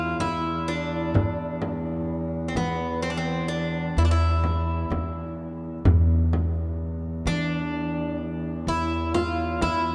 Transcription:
Already playing: E2 F4
0.20 E2 E4, frame drum
0.68 D4
1.14 E2, frame drum
1.62 frame drum
2.48 C4
2.55 E3 B3, frame drum
3.02 C4
3.10 D4
3.17 C4
3.48 D4
3.97 E2 E4
4.05 D4
4.11 E4
4.44 frame drum
4.90 E2, frame drum
5.85 E2, frame drum
6.33 frame drum
7.26 E3 D4, frame drum
8.67 E2 E4
9.14 F4, frame drum
9.62 E2 E4, frame drum

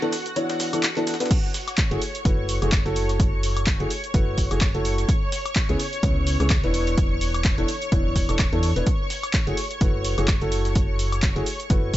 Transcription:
Already playing: F#4 F#5
0.02 E3 B3 D4 E4 A4, closed hi-hat
0.13 snare, closed hi-hat, open hi-hat, shaker
0.26 closed hi-hat, shaker
0.36 E3 B3 D4 E4 C#5, closed hi-hat, shaker
0.49 snare, closed hi-hat
0.60 snare, closed hi-hat, open hi-hat, shaker
0.73 E3 B3 D4 E4 A4, closed hi-hat, high woodblock, shaker
0.83 snare, clap, closed hi-hat, high woodblock, shaker
0.97 E3 B3 D4 E4 A4, clap, closed hi-hat
1.07 snare, closed hi-hat, open hi-hat, shaker
1.14 snare, closed hi-hat
1.20 B3 D4 E4 B4, snare, closed hi-hat, shaker
1.26 snare, closed hi-hat
1.31 C#5 C#6, kick, closed hi-hat, crash, shaker
1.54 snare, closed hi-hat, open hi-hat, shaker
1.68 closed hi-hat, high woodblock, shaker
1.78 kick, snare, clap, closed hi-hat, shaker
1.91 F#1 A3 E4 F#4 G#4, closed hi-hat
2.02 closed hi-hat, open hi-hat, shaker
2.15 closed hi-hat, shaker
2.25 F#1 A3 E4 F#4 B4, kick, closed hi-hat, shaker
2.49 closed hi-hat, open hi-hat, shaker
2.62 F#1 A3 E4 F#4 G#4, closed hi-hat, high woodblock, shaker
2.72 kick, snare, clap, closed hi-hat, high woodblock, shaker
2.86 F#1 A3 E4 F#4 A4, closed hi-hat
2.96 closed hi-hat, open hi-hat, shaker
3.09 snare, closed hi-hat, shaker
3.20 kick, closed hi-hat, shaker
3.43 closed hi-hat, open hi-hat, shaker
3.57 closed hi-hat, high woodblock, shaker
3.67 kick, snare, clap, closed hi-hat, shaker
3.80 F#1 A3 E4 F#4 G#4, closed hi-hat
3.90 closed hi-hat, open hi-hat, shaker
4.04 closed hi-hat, shaker
4.14 F#1 A3 E4 F#4 B4, kick, closed hi-hat, shaker
4.38 kick, closed hi-hat, open hi-hat, shaker
4.51 F#1 A3 E4 F#4 G#4, snare, closed hi-hat, high woodblock, shaker
4.61 kick, snare, clap, closed hi-hat, high woodblock, shaker
4.75 F#1 A3 E4 F#4 A4, closed hi-hat
4.85 closed hi-hat, open hi-hat, shaker
4.98 snare, closed hi-hat, shaker
5.09 kick, closed hi-hat, shaker
5.32 snare, closed hi-hat, open hi-hat, shaker
5.46 closed hi-hat, high woodblock, shaker
5.56 kick, snare, clap, closed hi-hat, shaker
5.69 C#2 C#3 B3 C#4 E4 G#4, closed hi-hat
5.79 closed hi-hat, open hi-hat, shaker
5.93 closed hi-hat, shaker
6.03 C#2 C#3 B3 C#4 E4 C#5, kick, closed hi-hat, shaker
6.27 closed hi-hat, open hi-hat, shaker
6.40 C#2 C#3 B3 C#4 E4 G#4, closed hi-hat, high woodblock, shaker
6.50 kick, snare, clap, closed hi-hat, high woodblock, shaker
6.64 E1 E3 B3 D4 E4 B4, closed hi-hat
6.74 closed hi-hat, open hi-hat, shaker
6.87 snare, closed hi-hat, shaker
6.97 kick, closed hi-hat, shaker
7.21 closed hi-hat, open hi-hat, shaker
7.34 closed hi-hat, high woodblock, shaker
7.45 kick, snare, clap, closed hi-hat, shaker
7.58 E1 E3 B3 D4 E4 A4, closed hi-hat
7.68 closed hi-hat, open hi-hat, shaker
7.82 closed hi-hat, shaker
7.92 E1 E3 B3 D4 E4 C#5, kick, closed hi-hat, shaker
8.16 kick, closed hi-hat, open hi-hat, shaker
8.29 E1 E3 B3 D4 E4 A4, snare, closed hi-hat, high woodblock, shaker
8.39 kick, snare, clap, closed hi-hat, high woodblock, shaker
8.53 E2 E3 B3 D4 E4 A4, closed hi-hat
8.63 closed hi-hat, open hi-hat, shaker
8.76 E1 B3 D4 E4 B4, snare, closed hi-hat, shaker
8.87 kick, closed hi-hat, shaker
9.10 snare, closed hi-hat, open hi-hat, shaker
9.23 closed hi-hat, high woodblock, shaker
9.34 kick, snare, clap, closed hi-hat, shaker
9.47 F#1 A3 E4 F#4 G#4, closed hi-hat
9.57 closed hi-hat, open hi-hat, shaker
9.71 closed hi-hat, shaker
9.81 F#1 A3 E4 F#4 B4, kick, closed hi-hat, shaker
10.05 closed hi-hat, open hi-hat, shaker
10.18 F#1 A3 E4 F#4 G#4, closed hi-hat, high woodblock, shaker
10.28 kick, snare, clap, closed hi-hat, high woodblock, shaker
10.41 F#1 A3 E4 F#4 A4, closed hi-hat
10.52 closed hi-hat, open hi-hat, shaker
10.65 snare, closed hi-hat, shaker
10.75 kick, closed hi-hat, shaker
10.99 closed hi-hat, open hi-hat, shaker
11.12 closed hi-hat, high woodblock, shaker
11.22 kick, snare, clap, closed hi-hat, shaker
11.36 F#1 A3 E4 F#4 G#4, closed hi-hat
11.46 closed hi-hat, open hi-hat, shaker
11.60 closed hi-hat, shaker
11.70 F#1 A3 E4 F#4 B4, kick, closed hi-hat, shaker

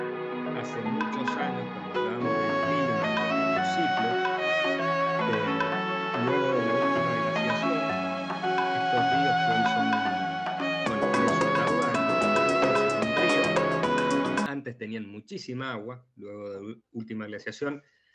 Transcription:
Already playing: B1 D#3 B3 C#4 F#4 G#4 B4
0.05 G#4
0.32 B3
0.46 D#3
0.73 D#3
0.86 A3
1.01 low woodblock
1.13 B3
1.28 low woodblock
1.40 F#3
1.94 F#4 B4
2.20 A1 C#3 E3 F#3 B3 C#4 E4 F#4 A4 C#5
2.48 C#4, darbuka tek
2.63 E3, darbuka dum
2.90 E3
3.02 A3 D#5, darbuka tek
3.17 low woodblock
3.30 C#4 E5
3.56 F#3 F#5, darbuka ka, darbuka dum
3.71 darbuka ka
3.97 darbuka tek
4.11 F#4, darbuka ka
4.25 low woodblock
4.40 D#5
4.64 C#4, darbuka tek
4.79 E3 C#5
5.06 E3
5.19 A3 B4, darbuka tek
5.33 darbuka ka, low woodblock
5.46 C#4 A4
5.60 darbuka ka, low woodblock
5.72 F#3, darbuka tek
6.14 darbuka ka, darbuka tek
6.27 F#4 B4, darbuka tek
6.53 C#3 F#3 B3 E4 A4 C#5 G#5
6.81 C#4, darbuka tek
6.96 E3, darbuka dum
7.23 E3
7.36 A3 D#5, darbuka tek
7.50 low woodblock
7.63 C#4 E5
7.89 F#3, darbuka ka, darbuka dum
8.04 darbuka ka
8.30 darbuka tek
8.43 F#4 F#5, darbuka ka
8.58 low woodblock
8.97 C#4, darbuka tek
9.11 E3, darbuka dum
9.39 E3
9.51 A3, darbuka tek
9.65 darbuka ka, low woodblock
9.79 C#4
9.93 darbuka ka, low woodblock
10.05 F#3, darbuka tek
10.20 E3
10.46 darbuka ka, darbuka tek
10.59 C#4 D#5, darbuka tek
10.86 C#2 C#3 G#3 B3 C#5, kick, closed hi-hat, shaker
11.00 D#3 G#3 C#4 F#4 B4, shaker
11.14 C#4, closed hi-hat, darbuka tek, low woodblock, shaker
11.27 C#2 D#3 E3 G#3 C#4 F#4 C#5, closed hi-hat, darbuka dum, shaker
11.41 snare, closed hi-hat, shaker
11.55 E3, low woodblock, shaker
11.67 C#2 B3, kick, closed hi-hat, darbuka tek, shaker
11.82 closed hi-hat, shaker
11.94 C#4 E5, kick, closed hi-hat, low woodblock, shaker
12.09 B1, shaker
12.21 D#3 G#3 C#4 F#4 B4, closed hi-hat, darbuka ka, darbuka dum, shaker
12.35 C#2, closed hi-hat, darbuka ka, low woodblock, shaker
12.48 D#3 G#3 C#4 F#4 B4, closed hi-hat, shaker
12.62 C#2, snare, darbuka tek, shaker
12.75 G#4, darbuka ka, low woodblock, shaker
12.90 closed hi-hat, shaker
13.02 C#2 C#4 D#5, kick, closed hi-hat, shaker
13.16 D#3 G#3 C#4 F#4 B4, low woodblock, shaker
13.29 C#4, closed hi-hat, darbuka tek, shaker
13.42 C#2 E3 G#3 C#4 D#4 F#4 D#5, closed hi-hat, darbuka dum, shaker
13.56 C#5, snare, closed hi-hat, low woodblock, shaker
13.71 E3, shaker
13.83 C#2 B3 B4, kick, closed hi-hat, darbuka tek, shaker
13.98 closed hi-hat, darbuka ka, low woodblock, shaker
14.11 C#4, closed hi-hat, shaker
14.25 B1, darbuka ka, shaker
14.37 G#3, closed hi-hat, darbuka tek, low woodblock, shaker

